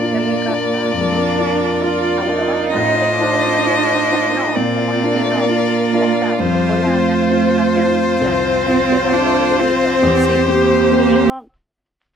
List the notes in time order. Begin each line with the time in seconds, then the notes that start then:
Already playing: A#2 A#3 F4 A#4 D5
0.00 D4 F4 A#4
0.47 D4 F4 A#4
0.91 F2 D4
1.38 D4 F4 A#4
1.83 D4 F4 A#4
2.27 D4 D#4 F4 A#4
2.73 A2 C5 D#5
3.16 D4 D#4 F4 C5
3.64 D#4 F4 C5
4.11 D#4 F4 C5
4.55 A#2 C4 F4 A#4 D5
5.03 D4 F4 A#4
5.46 A#3 D4 F4 A#4
5.93 D4 F4 A#4
6.38 F2 G3 C5
6.84 A3 C4 F4 C5
7.30 C4 F4 C5
7.75 C4 F4 C5
8.20 C2 C4
8.66 C4 F4 C5
9.12 C4 D4 F4 C5
9.58 C4 F4 C5
10.03 E2 G4
10.46 A#3 C4 G4 C5
10.90 C4 G4 C5